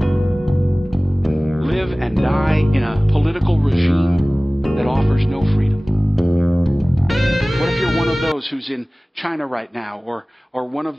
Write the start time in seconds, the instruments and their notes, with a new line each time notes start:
0.01 fretless electric bass F#1, tine electric piano D#3 G#3 C#4 F#4 B4
0.48 fretless electric bass F#1
0.93 fretless electric bass F#1
1.25 fretless electric bass D#2
1.72 fretless electric bass B1
2.17 fretless electric bass C#2, tine electric piano D#3 G#3 C#4 F#4 C#5
2.47 fretless electric bass G#1, tine electric piano D#3 G#3 C#4 F#4 A#4
2.96 fretless electric bass G#1
3.41 fretless electric bass G#1
3.72 fretless electric bass F2
4.18 fretless electric bass C#2
4.64 fretless electric bass D#2, tine electric piano D#3 G#3 C#4 F#4 G#4
4.95 fretless electric bass G#1, tine electric piano D#3 G#3 C#4 F#4 A#4
5.41 fretless electric bass G#1
5.87 fretless electric bass G#1
6.18 fretless electric bass F2
6.66 fretless electric bass C#2
6.80 fretless electric bass F1
6.97 fretless electric bass F#1
7.10 fretless electric bass G#1, tine electric piano D#3 G#3 C#4 F#4 C#5, lead electric guitar C5
7.27 fretless electric bass A#1
7.41 fretless electric bass A#1, tine electric piano C3 F3 A#3 D#4 G#4, lead electric guitar A#4
7.72 muted fretless electric bass stroke
7.89 fretless electric bass A#1
8.19 muted fretless electric bass stroke